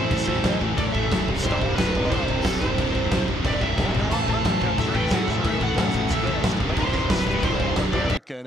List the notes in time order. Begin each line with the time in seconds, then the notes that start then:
Already playing: E3 A3 E4 C5
0.11 A1 A2 E3 A3, kick, crash
0.28 A1 A2 E3 A3, kick
0.44 A1 A2 E3 A3, kick, snare, crash
0.61 A1 A2 E3 A3, kick
0.76 A1 A2 E3 A3 A4 D5, kick, crash
0.92 A1 A2 E3 A3 A4 E5, kick
1.12 B0 A2 E3 A3, kick, snare, crash
1.28 C1 C2 G2 C3, kick
1.43 C1 C2 G2 C3 E4 C5, kick, crash
1.61 C1 C2 G2 C3, kick
1.76 C1 C2 G2 C3 E4 B4, kick, snare, crash
1.95 C1 C2 G2 C3, kick
2.11 C1 C2 G2 C3 E4 C5, kick, crash
2.26 C1 C2 G2 C3, kick
2.44 C1 C2 G2 C3 C4 A4, kick, snare, crash
2.60 C1 C2 G2 C3 E4 C5, kick
2.78 C1 C2 G2 C3, kick, crash
2.95 C1 C2 G2 C3, kick
3.11 C1 C2 G2 C3, kick, snare, crash
3.27 C1 C2 G2 C3, kick
3.44 C1 C2 G2 C3 G4 D5, kick, crash
3.61 C1 C2 G2 C3 G4 E5, kick
3.76 C1 C2 G2 C3, kick, snare
3.94 G1 C2 G2 C3, floor tom
4.11 A1 A2 E3 A3 C5 A5, kick, splash, crash
4.28 A1 A2 E3 A3 C5 A5, kick
4.43 A1 A2 E3 A3, kick, snare, crash
4.60 A1 A2 E3 A3, kick
4.78 A1 A2 E3 A3 A4 E5, kick, crash
4.94 A1 A2 E3 A3 B4 G5, kick
5.11 A1 A2 E3 A3 A4 F#5, kick, snare, crash
5.28 A1 A2 E3 A3 G4 E5, kick
5.44 A1 A2 E3 A3 A4, kick, crash
5.48 E5
5.60 A1 A2 E3 A3 A4 F#5, kick
5.76 A1 A2 E3 A3, kick, snare, crash
5.93 A1 A2 E3 A3, kick
6.11 A1 A2 E3 A3 A4 E5, kick, crash
6.27 A1 A2 E3 A3, kick
6.43 A1 A2 E3 A3, kick, snare, crash
6.59 C1 C2 G2 C3, kick
6.75 C1 C2 G2 C3 E4 C5, kick, crash
6.93 C1 C2 G2 C3, kick
7.10 C1 C2 G2 C3 E4 B4, kick, snare, crash
7.26 C1 C2 G2 C3, kick
7.42 C1 C2 G2 C3 E4 C5, kick, crash
7.60 C1 C2 G2 C3, kick
7.76 C1 C2 G2 C3, kick, snare, crash
7.92 C1 C2 G2 C3 F#4 D5, kick
8.09 C1 C2 G2 C3 G4 E5, kick, crash